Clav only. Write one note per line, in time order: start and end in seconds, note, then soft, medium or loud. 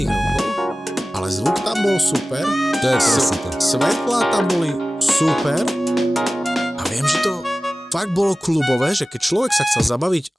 0.58 0.71 C#4 medium
0.58 0.71 F4 medium
0.58 0.71 F#4 medium
0.58 0.71 A#4 medium
1.46 1.72 C#4 medium
1.46 1.72 F4 medium
1.46 1.72 F#4 medium
1.46 1.72 G#4 medium
2.93 3.76 C#4 medium
2.93 3.76 F4 medium
2.93 3.76 G4 medium
2.93 3.76 A#4 loud
3.81 4.07 C#4 medium
3.81 4.07 F4 medium
3.81 4.07 G4 medium
3.81 4.07 A#4 medium
4.21 4.41 C#4 medium
4.21 4.41 F4 medium
4.21 4.41 G4 medium
4.21 4.41 A#4 loud
5.28 5.41 D#4 medium
5.28 5.41 F4 medium
5.28 5.41 G#4 medium
5.28 5.41 B4 loud
6.16 6.42 D#4 medium
6.16 6.43 F4 medium
6.16 6.42 G#4 medium
6.16 6.42 A#4 medium